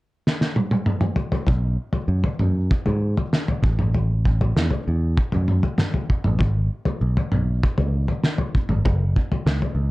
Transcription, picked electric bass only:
1.48 B1
2.08 F#2
2.40 F#2
2.86 G#2
3.63 A1
4.56 E2
4.88 E2
5.34 F#2
6.26 A1
6.40 G#1
7.01 B1
7.33 B1
7.78 C#2
8.69 G#1
8.86 F#1
9.46 C#2
9.75 C#2

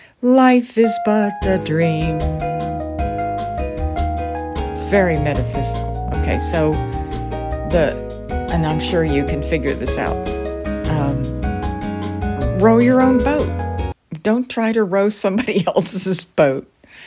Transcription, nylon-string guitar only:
1.42 G#3 D#4 F4 B4
2.01 D#4 F4 B4
2.21 D#3
2.41 D#4 F4 B4
2.99 G#3 D#4 F4 B4
3.59 D#4 F4 B4
3.78 D#3
4.17 D#4 F4 B4
4.57 D#3 C#4 G#4 A#4
5.15 C#4 G#4 A#4
5.35 A#2
5.54 C#4 G#4 A#4
6.13 D#3 C#4 G#4 A#4
6.73 C#4 G4 A#4
6.92 D#3
7.30 C#4 G4 A#4
7.71 G#3 B3 F#4 A#4
8.29 B3 F#4 A#4
8.49 D#3
8.69 B3 F#4 A#4
9.08 B3 E4 G#4
9.28 C#3
9.87 A#3 E4 G#4
10.06 F#3
10.25 A#3 E4 G#4
10.64 G#3 C#4 D#4
10.85 B2
11.42 G#3 C#4 D#4
11.62 F#3
11.82 G#3 C#4 D#4
12.21 G#3 D4
12.41 A#2
13.00 G#3 B3 D4
13.19 F3
13.39 G#3 B3 D4
13.78 C#4 F#4 A#4

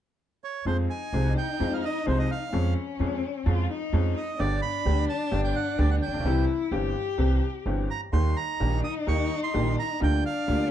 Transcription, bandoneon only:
0.44 C#5
0.67 C5
0.90 G#5
1.38 G5
1.73 F5
1.85 D#5
2.08 C5
2.19 D#5
2.31 F5
4.17 D#5
4.39 D5
4.62 B5
5.09 A5
5.44 G5
5.56 F#5
5.79 D5
5.91 F#5
6.02 G5
7.90 A#5
8.13 C6
8.37 A#5
8.84 D#6
9.08 C#6
9.43 C6
9.79 A#5
10.03 G5
10.26 F5

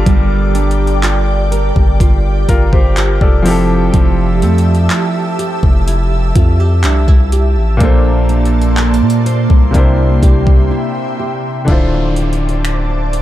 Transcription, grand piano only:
Already playing: G3 D4 F4 A4 A#4
2.49 F4 A#4
2.73 G4 C5
3.22 A4 D5
3.42 F3 C4 E4
3.48 G4 A4
7.77 A#2 A#3 D4
7.83 A4 C5
9.71 C3 A#3 D4
9.76 E4 C5
11.65 D3 D4 E4
11.70 F4 C5

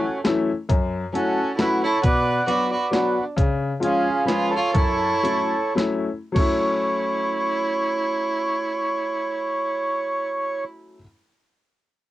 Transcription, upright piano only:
0.24 E3 F#3 A3 C#4 E4
0.69 F#2
1.12 F#3 A3 C#4 E4
1.58 F#3 A3 C#4 E4
2.03 B2
2.47 F#3 B3 D4 F#4
2.91 F#3 B3 D4 F#4
3.36 C#3
3.80 F3 G#3 C#4 F4
4.25 F3 G#3 C#4 F4
4.74 F#2
5.23 F#3 A3 C#4 E4
5.75 F#3 A3 C#4 E4
6.32 F#3 A3
6.36 C#4 E4

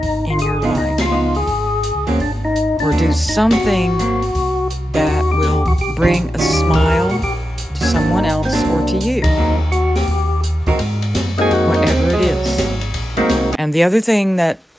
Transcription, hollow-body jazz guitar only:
0.63 F3 B3 D#4
1.11 F3 B3 D#4
2.07 F#3 A#3 C4
2.92 F#3 A#3 C4
3.99 F#3 A#3 C4
4.94 D#3 G3 C#4 F4
6.02 D#3 G3 C#4 F4
6.38 D#3 G3 C#4 F4
7.81 F#3 A#3 C4
8.53 F#3 A#3 C4
9.37 F#3 A#3 C4
10.67 G#3 C4 F#4 A#4
13.17 F#3 A#3 C4

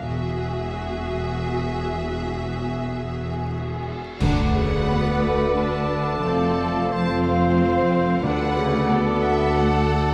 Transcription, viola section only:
0.05 F#4
4.21 D4
4.55 C#3
4.89 B3
5.23 A3
5.57 D4
6.25 C4
6.91 C4
8.24 D4
8.56 C#3
8.90 B3
9.57 A3

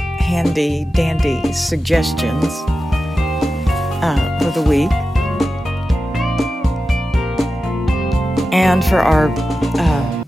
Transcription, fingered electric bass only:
Already playing: F1
0.20 F1
0.69 F1
0.94 F1
1.19 F1
1.44 F1
1.68 F1
1.93 D#2
2.18 D#2
2.67 D#2
2.92 D#2
3.17 D#2
3.42 D#2
3.66 F#1
4.16 F#1
4.66 F#1
4.90 F#1
5.16 F#1
5.40 F#1
5.65 F#1
5.90 A#1
6.14 A#1
6.64 A#1
6.89 A#1
7.14 A#1
7.39 A#1
7.63 A#1
7.88 F1
8.13 F1
8.62 F1
8.87 A#1
9.12 A#1
9.37 A#1
9.61 A#1
9.86 A#1

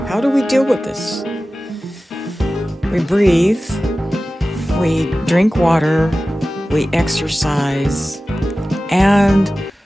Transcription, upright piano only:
Already playing: G#3 A#3 D#4 G4
1.11 G#3 A#3 D#4 F4
1.19 G4
2.40 A#3 C4 D#4 G4
3.25 A#3 C4 D#4 G4
3.83 A#3 C4 D#4 G4
3.98 A#3 C4 D#4 G4
4.68 A#3 C4 D#4 F#4
4.76 G4
5.54 A#3 C4 D#4 G4
6.12 A#3 C4 D#4 G4
6.27 A#3 C4 D#4 G4
6.98 A#3 C4 D#4 G4
7.84 A#3 C4 D#4 G4
8.41 A#3 C4 D#4 G4
8.56 A#3 C4 D#4 G#4
8.63 A#4
9.28 A#3 C4 D#4 G4

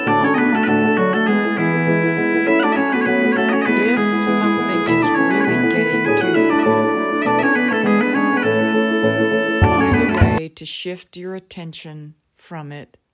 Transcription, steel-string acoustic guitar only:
0.05 D2 A2 D3 A3 D4 F#4
0.23 D3 A3 D4 F#4
0.37 D3 A3 D4 F#4
0.55 D3 A3 D4 F#4
0.67 D2 A2 D3 A3 D4 F#4
0.84 D3 A3 D4 F#4
0.97 D3 A3 D4 F#4
1.13 D3 A3 D4 F#4
1.28 E3 G#3 B3 E4
1.45 G#3 B3 E4
1.57 E3 G#3 B3 E4
1.74 G#3 B3 E4
1.87 E3 G#3 B3 E4
2.03 G#3 B3 E4
2.17 E3 G#3 B3 E4
2.34 G#3 B3 E4
2.46 F#3 A3 C#4 F#4
2.63 A3 C#4 F#4
2.76 F#3 A3 C#4 F#4
2.94 A3 C#4 F#4
3.06 F#3 A3 C#4 F#4
3.24 A3 C#4 F#4
3.35 F#3 A3 C#4 F#4
3.53 A3 C#4 F#4
3.66 E3 G#3 B3 E4
3.83 G#3 B3 E4
3.97 E3 G#3 B3 E4
4.12 G#3 B3 E4
4.26 E3 G#3 B3 E4
4.42 G#3 B3 E4
4.57 E3 G#3 B3 E4
4.73 G#3 B3 E4
4.87 E2 B2 E3 A3 B3 E4
5.04 E3 A3 B3 E4
5.17 E3 A3 B3 E4
5.34 E3 A3 B3 E4
5.46 E2 B2 E3 A3 B3 E4
5.62 E3 A3 B3 E4
5.76 E3 A3 B3 E4
5.92 E3 A3 B3 E4
6.06 D2 A2 F#3 A3 D4 E4
6.21 F#3 A3 D4 E4
6.35 F#3 A3 D4 E4
6.51 F#3 A3 D4 E4
6.65 D2 A2 F#3 A3 D4 E4
6.82 F#3 A3 D4 E4
6.95 F#3 A3 D4 E4
7.11 F#3 A3 D4 E4
7.25 E2 B2 E3 A3 B3 D4
7.41 E3 A3 B3 D4
7.55 E3 A3 B3 D4
7.71 E3 A3 B3 D4
7.83 E3 G#3 B3 D4
8.01 G#3 B3 D4
8.15 E3 G#3 B3 D4
8.31 G#3 B3 D4
8.44 A2 E3 A3 C#4 E4
8.61 A3 C#4 E4
8.73 E3 A3 C#4 E4
8.90 A3 C#4 E4
9.02 A2 E3 A3 C#4 E4
9.18 A3 C#4 E4
9.31 E3 A3 C#4 E4
9.48 A3 C#4 E4
9.61 D2 A2 D3 A3 D4 F#4
9.78 D3 A3 D4 F#4
9.92 D3 A3 D4 F#4
10.09 D3 A3 D4 F#4
10.21 D2 A2 D3 A3 D4 F#4

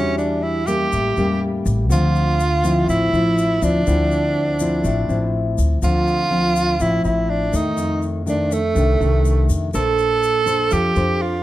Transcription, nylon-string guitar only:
Already playing: E3 G3 D4 F#4
0.67 G3 A#3 C#4
0.92 A2
1.18 G3 A#3 C#4
1.89 D3 F3 C4
2.64 F3 C4 E4
2.87 A2
3.13 F3 C4 E4
3.61 F3 C4 E4
3.87 D3 F3 C4 E4
4.60 F3 C4 E4
4.85 A2
5.08 F3 C4 E4
5.83 D3 F3 C4
6.30 F3 C4
6.79 A2 F3 C4 E4
7.52 D#3 A3
7.77 F2
8.26 D#3 A3 D4
8.75 C3 D#3 A3 D4
9.00 D#3 A3 D4
9.74 A#3 D4 A4 C5
10.46 D4 A4 C5
10.71 F3
10.96 D4 A4 C5

